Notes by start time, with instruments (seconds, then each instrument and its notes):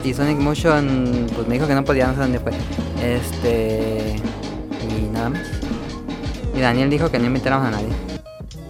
Already playing: detuned saw bass E1, analog synth pad A3 C#4 E4 B4
0.03 closed hi-hat
0.22 snare
0.40 kick, snare, closed hi-hat
0.58 detuned saw bass A1, analog synth pad C#5, kick
0.69 snare
0.77 closed hi-hat
0.87 snare
1.06 closed hi-hat
1.13 kick, snare, closed hi-hat
1.31 snare
1.49 closed hi-hat
1.54 closed hi-hat
1.59 snare, closed hi-hat
1.63 closed hi-hat
1.86 detuned saw bass C#2, closed hi-hat
2.03 kick, snare
2.22 snare, closed hi-hat
2.33 kick
2.41 detuned saw bass E2
2.51 snare, closed hi-hat
2.59 kick, snare, closed hi-hat
2.70 snare
2.78 snare, reverse cymbal
2.96 snare, closed hi-hat
3.15 snare
3.32 closed hi-hat
3.43 snare
3.51 detuned saw bass G#1, analog synth pad G#3 B3 D#4 A#4, kick, snare
3.69 closed hi-hat
3.80 snare
3.98 snare, closed hi-hat
4.06 kick, closed hi-hat
4.24 snare
4.43 snare, closed hi-hat
4.71 snare
4.79 detuned saw bass B1, closed hi-hat
4.89 snare
4.97 kick
5.15 snare, closed hi-hat
5.33 detuned saw bass D#1, snare
5.45 closed hi-hat
5.52 kick, closed hi-hat
5.63 snare
5.71 snare
5.81 snare
5.89 closed hi-hat
6.08 snare
6.22 kick, snare, closed hi-hat
6.44 detuned saw bass G#1, analog synth pad C#4, kick
6.54 snare
6.62 closed hi-hat
6.73 snare
6.91 closed hi-hat
6.98 kick, snare, closed hi-hat
7.17 snare
7.35 closed hi-hat
7.45 snare
7.64 snare
7.72 detuned saw bass B1, closed hi-hat
7.90 kick, snare
8.08 snare, closed hi-hat
8.13 snare